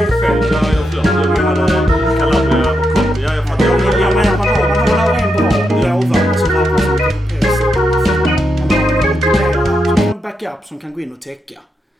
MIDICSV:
0, 0, Header, 1, 5, 480
1, 0, Start_track
1, 0, Key_signature, -6, "minor"
1, 0, Tempo, 318640
1, 1100, Time_signature, 4, 2, 24, 8
1, 15260, End_track
2, 0, Start_track
2, 0, Title_t, "Tonewheel organ"
2, 0, Program_c, 0, 16
2, 9, Note_on_c, 0, 68, 72
2, 144, Note_off_c, 0, 68, 0
2, 169, Note_on_c, 0, 70, 81
2, 873, Note_off_c, 0, 70, 0
2, 1590, Note_on_c, 0, 68, 81
2, 1599, Note_on_c, 0, 65, 64
2, 2035, Note_off_c, 0, 65, 0
2, 2077, Note_off_c, 0, 68, 0
2, 2088, Note_on_c, 0, 66, 90
2, 2091, Note_on_c, 0, 63, 66
2, 2521, Note_off_c, 0, 63, 0
2, 2541, Note_off_c, 0, 66, 0
2, 2553, Note_on_c, 0, 63, 66
2, 2559, Note_on_c, 0, 66, 74
2, 2817, Note_off_c, 0, 63, 0
2, 2821, Note_off_c, 0, 66, 0
2, 2852, Note_on_c, 0, 64, 73
2, 2852, Note_on_c, 0, 70, 86
2, 3926, Note_off_c, 0, 64, 0
2, 4698, Note_off_c, 0, 70, 0
2, 5441, Note_on_c, 0, 71, 74
2, 5456, Note_on_c, 0, 68, 60
2, 5883, Note_off_c, 0, 68, 0
2, 5921, Note_off_c, 0, 71, 0
2, 5923, Note_on_c, 0, 70, 93
2, 5949, Note_on_c, 0, 66, 70
2, 6369, Note_off_c, 0, 66, 0
2, 6395, Note_off_c, 0, 70, 0
2, 6413, Note_on_c, 0, 70, 81
2, 6442, Note_on_c, 0, 66, 70
2, 6535, Note_off_c, 0, 70, 0
2, 6558, Note_off_c, 0, 66, 0
2, 6692, Note_on_c, 0, 75, 92
2, 6717, Note_on_c, 0, 71, 72
2, 7779, Note_off_c, 0, 71, 0
2, 8539, Note_off_c, 0, 75, 0
2, 9276, Note_on_c, 0, 71, 71
2, 9280, Note_on_c, 0, 68, 61
2, 9715, Note_off_c, 0, 68, 0
2, 9760, Note_off_c, 0, 71, 0
2, 9780, Note_on_c, 0, 66, 70
2, 9792, Note_on_c, 0, 70, 97
2, 10205, Note_off_c, 0, 66, 0
2, 10234, Note_on_c, 0, 66, 65
2, 10237, Note_off_c, 0, 70, 0
2, 10255, Note_on_c, 0, 70, 80
2, 10497, Note_off_c, 0, 66, 0
2, 10509, Note_off_c, 0, 70, 0
2, 10532, Note_on_c, 0, 71, 64
2, 10538, Note_on_c, 0, 75, 94
2, 10695, Note_off_c, 0, 71, 0
2, 10698, Note_off_c, 0, 75, 0
2, 11205, Note_on_c, 0, 68, 56
2, 11209, Note_on_c, 0, 72, 85
2, 11638, Note_off_c, 0, 68, 0
2, 11676, Note_on_c, 0, 70, 99
2, 11687, Note_off_c, 0, 72, 0
2, 11690, Note_on_c, 0, 66, 76
2, 12121, Note_off_c, 0, 66, 0
2, 12147, Note_off_c, 0, 70, 0
2, 12165, Note_on_c, 0, 70, 74
2, 12180, Note_on_c, 0, 66, 68
2, 12424, Note_off_c, 0, 70, 0
2, 12432, Note_off_c, 0, 66, 0
2, 12455, Note_on_c, 0, 78, 95
2, 12467, Note_on_c, 0, 75, 63
2, 12617, Note_off_c, 0, 78, 0
2, 12624, Note_off_c, 0, 75, 0
2, 13120, Note_on_c, 0, 75, 95
2, 13134, Note_on_c, 0, 72, 80
2, 13564, Note_off_c, 0, 72, 0
2, 13603, Note_off_c, 0, 75, 0
2, 13609, Note_on_c, 0, 73, 119
2, 13617, Note_on_c, 0, 68, 92
2, 13734, Note_off_c, 0, 73, 0
2, 13740, Note_off_c, 0, 68, 0
2, 13898, Note_on_c, 0, 72, 123
2, 13904, Note_on_c, 0, 68, 74
2, 14335, Note_off_c, 0, 68, 0
2, 14377, Note_on_c, 0, 68, 86
2, 14379, Note_off_c, 0, 72, 0
2, 14381, Note_on_c, 0, 65, 66
2, 14986, Note_off_c, 0, 68, 0
2, 14989, Note_off_c, 0, 65, 0
2, 15260, End_track
3, 0, Start_track
3, 0, Title_t, "Hollow-body jazz guitar"
3, 0, Program_c, 1, 26
3, 423, Note_on_c, 1, 56, 58
3, 436, Note_on_c, 1, 62, 54
3, 446, Note_on_c, 1, 65, 64
3, 596, Note_off_c, 1, 56, 0
3, 603, Note_off_c, 1, 62, 0
3, 608, Note_off_c, 1, 65, 0
3, 1561, Note_on_c, 1, 51, 54
3, 1571, Note_on_c, 1, 61, 66
3, 1572, Note_on_c, 1, 54, 63
3, 1582, Note_on_c, 1, 65, 72
3, 1833, Note_off_c, 1, 51, 0
3, 1838, Note_off_c, 1, 54, 0
3, 1838, Note_off_c, 1, 61, 0
3, 1843, Note_off_c, 1, 65, 0
3, 3779, Note_on_c, 1, 51, 69
3, 3782, Note_on_c, 1, 59, 81
3, 3787, Note_on_c, 1, 61, 85
3, 3797, Note_on_c, 1, 67, 77
3, 3952, Note_off_c, 1, 51, 0
3, 3954, Note_off_c, 1, 59, 0
3, 3956, Note_off_c, 1, 61, 0
3, 3961, Note_off_c, 1, 67, 0
3, 4451, Note_on_c, 1, 51, 55
3, 4457, Note_on_c, 1, 59, 61
3, 4463, Note_on_c, 1, 61, 63
3, 4468, Note_on_c, 1, 67, 64
3, 4716, Note_off_c, 1, 51, 0
3, 4719, Note_off_c, 1, 59, 0
3, 4722, Note_off_c, 1, 61, 0
3, 4724, Note_off_c, 1, 67, 0
3, 5404, Note_on_c, 1, 56, 56
3, 5410, Note_on_c, 1, 59, 59
3, 5423, Note_on_c, 1, 66, 56
3, 5424, Note_on_c, 1, 70, 61
3, 5672, Note_off_c, 1, 56, 0
3, 5675, Note_off_c, 1, 59, 0
3, 5682, Note_off_c, 1, 66, 0
3, 5682, Note_off_c, 1, 70, 0
3, 8107, Note_on_c, 1, 52, 76
3, 8117, Note_on_c, 1, 58, 77
3, 8121, Note_on_c, 1, 63, 78
3, 8275, Note_off_c, 1, 52, 0
3, 8280, Note_off_c, 1, 58, 0
3, 8282, Note_off_c, 1, 63, 0
3, 8579, Note_on_c, 1, 58, 62
3, 8586, Note_on_c, 1, 63, 69
3, 8597, Note_on_c, 1, 68, 64
3, 8752, Note_off_c, 1, 58, 0
3, 8755, Note_off_c, 1, 63, 0
3, 8760, Note_off_c, 1, 68, 0
3, 9250, Note_on_c, 1, 58, 48
3, 9257, Note_on_c, 1, 63, 49
3, 9266, Note_on_c, 1, 68, 45
3, 9515, Note_off_c, 1, 58, 0
3, 9519, Note_off_c, 1, 63, 0
3, 9523, Note_off_c, 1, 68, 0
3, 12414, Note_on_c, 1, 53, 63
3, 12431, Note_on_c, 1, 60, 73
3, 12433, Note_on_c, 1, 63, 68
3, 13052, Note_off_c, 1, 53, 0
3, 13061, Note_off_c, 1, 60, 0
3, 13062, Note_off_c, 1, 63, 0
3, 13094, Note_on_c, 1, 53, 71
3, 13103, Note_on_c, 1, 60, 73
3, 13114, Note_on_c, 1, 63, 78
3, 13810, Note_off_c, 1, 53, 0
3, 13815, Note_off_c, 1, 60, 0
3, 13820, Note_off_c, 1, 63, 0
3, 15008, Note_on_c, 1, 53, 55
3, 15014, Note_on_c, 1, 59, 53
3, 15023, Note_on_c, 1, 63, 62
3, 15027, Note_on_c, 1, 68, 67
3, 15260, Note_off_c, 1, 53, 0
3, 15260, Note_off_c, 1, 59, 0
3, 15260, Note_off_c, 1, 63, 0
3, 15260, Note_off_c, 1, 68, 0
3, 15260, End_track
4, 0, Start_track
4, 0, Title_t, "Tonewheel organ"
4, 0, Program_c, 2, 16
4, 142, Note_on_c, 2, 34, 83
4, 1052, Note_off_c, 2, 34, 0
4, 1096, Note_on_c, 2, 39, 81
4, 1563, Note_off_c, 2, 39, 0
4, 1570, Note_on_c, 2, 42, 91
4, 2039, Note_off_c, 2, 42, 0
4, 2052, Note_on_c, 2, 41, 87
4, 2520, Note_off_c, 2, 41, 0
4, 2528, Note_on_c, 2, 39, 88
4, 2998, Note_off_c, 2, 39, 0
4, 3014, Note_on_c, 2, 34, 79
4, 3480, Note_off_c, 2, 34, 0
4, 3501, Note_on_c, 2, 37, 98
4, 3963, Note_off_c, 2, 37, 0
4, 3981, Note_on_c, 2, 39, 84
4, 4443, Note_off_c, 2, 39, 0
4, 4462, Note_on_c, 2, 31, 95
4, 4924, Note_off_c, 2, 31, 0
4, 4933, Note_on_c, 2, 32, 96
4, 5399, Note_off_c, 2, 32, 0
4, 5420, Note_on_c, 2, 35, 98
4, 5882, Note_off_c, 2, 35, 0
4, 5903, Note_on_c, 2, 34, 85
4, 6364, Note_off_c, 2, 34, 0
4, 6383, Note_on_c, 2, 32, 92
4, 6844, Note_off_c, 2, 32, 0
4, 6860, Note_on_c, 2, 37, 85
4, 7322, Note_off_c, 2, 37, 0
4, 7338, Note_on_c, 2, 40, 100
4, 7802, Note_off_c, 2, 40, 0
4, 7819, Note_on_c, 2, 42, 81
4, 8282, Note_off_c, 2, 42, 0
4, 8297, Note_on_c, 2, 44, 88
4, 8761, Note_off_c, 2, 44, 0
4, 8772, Note_on_c, 2, 47, 87
4, 9239, Note_off_c, 2, 47, 0
4, 9257, Note_on_c, 2, 42, 98
4, 9722, Note_off_c, 2, 42, 0
4, 9728, Note_on_c, 2, 39, 81
4, 10197, Note_off_c, 2, 39, 0
4, 10214, Note_on_c, 2, 37, 81
4, 10680, Note_off_c, 2, 37, 0
4, 10702, Note_on_c, 2, 32, 85
4, 11165, Note_off_c, 2, 32, 0
4, 11175, Note_on_c, 2, 34, 95
4, 11641, Note_off_c, 2, 34, 0
4, 11652, Note_on_c, 2, 36, 85
4, 12120, Note_off_c, 2, 36, 0
4, 12136, Note_on_c, 2, 39, 91
4, 12602, Note_off_c, 2, 39, 0
4, 12622, Note_on_c, 2, 37, 92
4, 13086, Note_off_c, 2, 37, 0
4, 13100, Note_on_c, 2, 32, 97
4, 13565, Note_off_c, 2, 32, 0
4, 13581, Note_on_c, 2, 39, 81
4, 14046, Note_off_c, 2, 39, 0
4, 14059, Note_on_c, 2, 37, 95
4, 14525, Note_off_c, 2, 37, 0
4, 14541, Note_on_c, 2, 41, 85
4, 15006, Note_off_c, 2, 41, 0
4, 15016, Note_on_c, 2, 44, 100
4, 15260, Note_off_c, 2, 44, 0
4, 15260, End_track
5, 0, Start_track
5, 0, Title_t, "Drums"
5, 134, Note_on_c, 9, 46, 43
5, 139, Note_on_c, 9, 36, 33
5, 285, Note_off_c, 9, 46, 0
5, 289, Note_off_c, 9, 36, 0
5, 616, Note_on_c, 9, 38, 43
5, 767, Note_off_c, 9, 38, 0
5, 773, Note_on_c, 9, 38, 63
5, 924, Note_off_c, 9, 38, 0
5, 936, Note_on_c, 9, 38, 73
5, 1086, Note_off_c, 9, 38, 0
5, 1093, Note_on_c, 9, 36, 62
5, 1094, Note_on_c, 9, 49, 68
5, 1244, Note_off_c, 9, 36, 0
5, 1244, Note_off_c, 9, 49, 0
5, 1382, Note_on_c, 9, 51, 47
5, 1533, Note_off_c, 9, 51, 0
5, 1568, Note_on_c, 9, 44, 50
5, 1568, Note_on_c, 9, 51, 69
5, 1573, Note_on_c, 9, 36, 21
5, 1574, Note_on_c, 9, 38, 64
5, 1719, Note_off_c, 9, 44, 0
5, 1719, Note_off_c, 9, 51, 0
5, 1723, Note_off_c, 9, 36, 0
5, 1725, Note_off_c, 9, 38, 0
5, 1860, Note_on_c, 9, 51, 43
5, 2011, Note_off_c, 9, 51, 0
5, 2043, Note_on_c, 9, 51, 63
5, 2053, Note_on_c, 9, 36, 22
5, 2193, Note_off_c, 9, 51, 0
5, 2204, Note_off_c, 9, 36, 0
5, 2342, Note_on_c, 9, 51, 46
5, 2492, Note_off_c, 9, 51, 0
5, 2526, Note_on_c, 9, 44, 64
5, 2526, Note_on_c, 9, 51, 66
5, 2532, Note_on_c, 9, 38, 68
5, 2533, Note_on_c, 9, 36, 24
5, 2677, Note_off_c, 9, 44, 0
5, 2677, Note_off_c, 9, 51, 0
5, 2683, Note_off_c, 9, 38, 0
5, 2684, Note_off_c, 9, 36, 0
5, 2827, Note_on_c, 9, 49, 65
5, 2828, Note_on_c, 9, 36, 77
5, 2978, Note_off_c, 9, 49, 0
5, 2979, Note_off_c, 9, 36, 0
5, 3305, Note_on_c, 9, 51, 43
5, 3456, Note_off_c, 9, 51, 0
5, 3500, Note_on_c, 9, 36, 20
5, 3501, Note_on_c, 9, 44, 54
5, 3501, Note_on_c, 9, 51, 68
5, 3508, Note_on_c, 9, 38, 68
5, 3650, Note_off_c, 9, 36, 0
5, 3652, Note_off_c, 9, 44, 0
5, 3652, Note_off_c, 9, 51, 0
5, 3658, Note_off_c, 9, 38, 0
5, 3788, Note_on_c, 9, 51, 46
5, 3938, Note_off_c, 9, 51, 0
5, 3977, Note_on_c, 9, 51, 59
5, 3980, Note_on_c, 9, 36, 26
5, 4128, Note_off_c, 9, 51, 0
5, 4131, Note_off_c, 9, 36, 0
5, 4269, Note_on_c, 9, 51, 45
5, 4420, Note_off_c, 9, 51, 0
5, 4454, Note_on_c, 9, 44, 53
5, 4454, Note_on_c, 9, 51, 70
5, 4459, Note_on_c, 9, 36, 18
5, 4460, Note_on_c, 9, 38, 73
5, 4605, Note_off_c, 9, 44, 0
5, 4605, Note_off_c, 9, 51, 0
5, 4610, Note_off_c, 9, 36, 0
5, 4611, Note_off_c, 9, 38, 0
5, 4747, Note_on_c, 9, 51, 43
5, 4897, Note_off_c, 9, 51, 0
5, 4936, Note_on_c, 9, 51, 59
5, 4938, Note_on_c, 9, 36, 21
5, 5087, Note_off_c, 9, 51, 0
5, 5088, Note_off_c, 9, 36, 0
5, 5226, Note_on_c, 9, 51, 47
5, 5377, Note_off_c, 9, 51, 0
5, 5413, Note_on_c, 9, 44, 53
5, 5413, Note_on_c, 9, 51, 69
5, 5418, Note_on_c, 9, 36, 20
5, 5419, Note_on_c, 9, 38, 77
5, 5564, Note_off_c, 9, 44, 0
5, 5564, Note_off_c, 9, 51, 0
5, 5569, Note_off_c, 9, 36, 0
5, 5570, Note_off_c, 9, 38, 0
5, 5709, Note_on_c, 9, 51, 49
5, 5715, Note_on_c, 9, 38, 34
5, 5860, Note_off_c, 9, 51, 0
5, 5866, Note_off_c, 9, 38, 0
5, 5897, Note_on_c, 9, 51, 65
5, 5900, Note_on_c, 9, 36, 21
5, 6048, Note_off_c, 9, 51, 0
5, 6051, Note_off_c, 9, 36, 0
5, 6193, Note_on_c, 9, 51, 45
5, 6344, Note_off_c, 9, 51, 0
5, 6382, Note_on_c, 9, 36, 27
5, 6383, Note_on_c, 9, 44, 59
5, 6383, Note_on_c, 9, 51, 68
5, 6389, Note_on_c, 9, 38, 75
5, 6533, Note_off_c, 9, 36, 0
5, 6534, Note_off_c, 9, 44, 0
5, 6534, Note_off_c, 9, 51, 0
5, 6540, Note_off_c, 9, 38, 0
5, 6670, Note_on_c, 9, 51, 46
5, 6820, Note_off_c, 9, 51, 0
5, 6856, Note_on_c, 9, 51, 52
5, 6859, Note_on_c, 9, 36, 27
5, 7007, Note_off_c, 9, 51, 0
5, 7010, Note_off_c, 9, 36, 0
5, 7150, Note_on_c, 9, 51, 46
5, 7300, Note_off_c, 9, 51, 0
5, 7331, Note_on_c, 9, 44, 53
5, 7331, Note_on_c, 9, 51, 69
5, 7337, Note_on_c, 9, 38, 67
5, 7338, Note_on_c, 9, 36, 23
5, 7481, Note_off_c, 9, 44, 0
5, 7481, Note_off_c, 9, 51, 0
5, 7487, Note_off_c, 9, 38, 0
5, 7488, Note_off_c, 9, 36, 0
5, 7624, Note_on_c, 9, 51, 45
5, 7775, Note_off_c, 9, 51, 0
5, 7813, Note_on_c, 9, 51, 62
5, 7816, Note_on_c, 9, 36, 20
5, 7964, Note_off_c, 9, 51, 0
5, 7967, Note_off_c, 9, 36, 0
5, 8101, Note_on_c, 9, 51, 49
5, 8252, Note_off_c, 9, 51, 0
5, 8291, Note_on_c, 9, 44, 59
5, 8291, Note_on_c, 9, 51, 67
5, 8295, Note_on_c, 9, 36, 29
5, 8297, Note_on_c, 9, 38, 71
5, 8441, Note_off_c, 9, 44, 0
5, 8441, Note_off_c, 9, 51, 0
5, 8445, Note_off_c, 9, 36, 0
5, 8447, Note_off_c, 9, 38, 0
5, 8584, Note_on_c, 9, 51, 47
5, 8735, Note_off_c, 9, 51, 0
5, 8767, Note_on_c, 9, 51, 53
5, 8773, Note_on_c, 9, 36, 22
5, 8917, Note_off_c, 9, 51, 0
5, 8924, Note_off_c, 9, 36, 0
5, 9059, Note_on_c, 9, 51, 51
5, 9210, Note_off_c, 9, 51, 0
5, 9245, Note_on_c, 9, 44, 56
5, 9245, Note_on_c, 9, 51, 74
5, 9251, Note_on_c, 9, 36, 20
5, 9251, Note_on_c, 9, 38, 68
5, 9396, Note_off_c, 9, 44, 0
5, 9396, Note_off_c, 9, 51, 0
5, 9402, Note_off_c, 9, 36, 0
5, 9402, Note_off_c, 9, 38, 0
5, 9540, Note_on_c, 9, 51, 47
5, 9691, Note_off_c, 9, 51, 0
5, 9720, Note_on_c, 9, 51, 63
5, 9729, Note_on_c, 9, 36, 18
5, 9871, Note_off_c, 9, 51, 0
5, 9880, Note_off_c, 9, 36, 0
5, 10015, Note_on_c, 9, 51, 48
5, 10166, Note_off_c, 9, 51, 0
5, 10206, Note_on_c, 9, 44, 52
5, 10206, Note_on_c, 9, 51, 76
5, 10212, Note_on_c, 9, 36, 21
5, 10212, Note_on_c, 9, 38, 77
5, 10357, Note_off_c, 9, 44, 0
5, 10357, Note_off_c, 9, 51, 0
5, 10363, Note_off_c, 9, 36, 0
5, 10363, Note_off_c, 9, 38, 0
5, 10507, Note_on_c, 9, 51, 47
5, 10658, Note_off_c, 9, 51, 0
5, 10696, Note_on_c, 9, 36, 21
5, 10697, Note_on_c, 9, 51, 58
5, 10847, Note_off_c, 9, 36, 0
5, 10848, Note_off_c, 9, 51, 0
5, 10986, Note_on_c, 9, 51, 46
5, 11136, Note_off_c, 9, 51, 0
5, 11172, Note_on_c, 9, 44, 55
5, 11172, Note_on_c, 9, 51, 76
5, 11174, Note_on_c, 9, 36, 19
5, 11178, Note_on_c, 9, 38, 70
5, 11322, Note_off_c, 9, 44, 0
5, 11322, Note_off_c, 9, 51, 0
5, 11325, Note_off_c, 9, 36, 0
5, 11328, Note_off_c, 9, 38, 0
5, 11463, Note_on_c, 9, 51, 43
5, 11613, Note_off_c, 9, 51, 0
5, 11649, Note_on_c, 9, 51, 57
5, 11656, Note_on_c, 9, 36, 20
5, 11800, Note_off_c, 9, 51, 0
5, 11807, Note_off_c, 9, 36, 0
5, 11942, Note_on_c, 9, 51, 51
5, 12093, Note_off_c, 9, 51, 0
5, 12130, Note_on_c, 9, 44, 68
5, 12130, Note_on_c, 9, 51, 79
5, 12136, Note_on_c, 9, 38, 70
5, 12137, Note_on_c, 9, 36, 19
5, 12281, Note_off_c, 9, 44, 0
5, 12281, Note_off_c, 9, 51, 0
5, 12287, Note_off_c, 9, 38, 0
5, 12288, Note_off_c, 9, 36, 0
5, 12424, Note_on_c, 9, 51, 48
5, 12575, Note_off_c, 9, 51, 0
5, 12618, Note_on_c, 9, 51, 65
5, 12621, Note_on_c, 9, 36, 22
5, 12769, Note_off_c, 9, 51, 0
5, 12772, Note_off_c, 9, 36, 0
5, 12914, Note_on_c, 9, 51, 45
5, 13065, Note_off_c, 9, 51, 0
5, 13102, Note_on_c, 9, 36, 28
5, 13105, Note_on_c, 9, 44, 49
5, 13105, Note_on_c, 9, 51, 73
5, 13111, Note_on_c, 9, 38, 70
5, 13253, Note_off_c, 9, 36, 0
5, 13256, Note_off_c, 9, 44, 0
5, 13256, Note_off_c, 9, 51, 0
5, 13262, Note_off_c, 9, 38, 0
5, 13385, Note_on_c, 9, 51, 46
5, 13536, Note_off_c, 9, 51, 0
5, 13580, Note_on_c, 9, 51, 65
5, 13581, Note_on_c, 9, 36, 27
5, 13730, Note_off_c, 9, 51, 0
5, 13732, Note_off_c, 9, 36, 0
5, 13877, Note_on_c, 9, 51, 49
5, 14028, Note_off_c, 9, 51, 0
5, 14063, Note_on_c, 9, 36, 25
5, 14064, Note_on_c, 9, 44, 63
5, 14064, Note_on_c, 9, 51, 65
5, 14070, Note_on_c, 9, 38, 77
5, 14214, Note_off_c, 9, 36, 0
5, 14215, Note_off_c, 9, 44, 0
5, 14215, Note_off_c, 9, 51, 0
5, 14221, Note_off_c, 9, 38, 0
5, 14355, Note_on_c, 9, 51, 44
5, 14506, Note_off_c, 9, 51, 0
5, 14542, Note_on_c, 9, 51, 63
5, 14543, Note_on_c, 9, 36, 22
5, 14693, Note_off_c, 9, 51, 0
5, 14694, Note_off_c, 9, 36, 0
5, 14834, Note_on_c, 9, 51, 50
5, 14984, Note_off_c, 9, 51, 0
5, 15015, Note_on_c, 9, 44, 58
5, 15015, Note_on_c, 9, 51, 75
5, 15019, Note_on_c, 9, 36, 21
5, 15021, Note_on_c, 9, 38, 70
5, 15165, Note_off_c, 9, 44, 0
5, 15165, Note_off_c, 9, 51, 0
5, 15169, Note_off_c, 9, 36, 0
5, 15171, Note_off_c, 9, 38, 0
5, 15260, End_track
0, 0, End_of_file